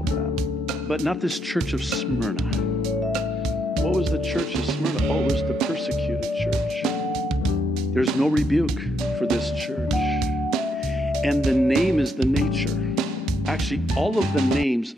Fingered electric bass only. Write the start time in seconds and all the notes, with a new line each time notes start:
0.07 D2
1.62 C#2
1.93 muted fingered electric bass stroke
2.10 B1
2.40 A#1
2.54 A1
3.77 D2
4.07 C#2
4.38 muted fingered electric bass stroke
4.55 D2
4.69 D3
4.99 D2
5.92 C#2
6.23 muted fingered electric bass stroke
6.39 A1
7.15 muted fingered electric bass stroke
7.31 C#2
7.45 E2
8.38 D2
8.69 muted fingered electric bass stroke
8.86 B1
9.30 D2
9.78 D#2
9.92 D2
10.83 C#2
11.75 A1
12.23 A#1
12.37 A1
13.28 G1
13.60 muted fingered electric bass stroke
13.76 E2
14.22 G2
14.52 D#2